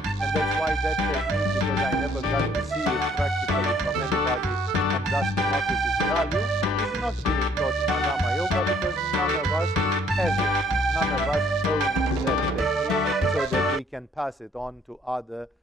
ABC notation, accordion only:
X:1
M:4/4
L:1/8
Q:1/4=191
K:G
V:1 name="Accordion"
a g g2 g3 e | d2 z g2 z3 | d e f2 f2 e d- | d z6 z |
a g g g4 e | d2 z B2 z3 | d2 f2 f2 e d- | d z6 z |
a g g2 g3 e | d2 z g2 z3 | [Ad]2 [Ae] [Bd] [Ad] [ce] [Ad]2 |]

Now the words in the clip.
And that's why that technique, because I never got to see it practically from anybody and thus to notice its value, is not being taught in Agama Yoga because none of us has it. None of us owns that technique so that we can pass it on to other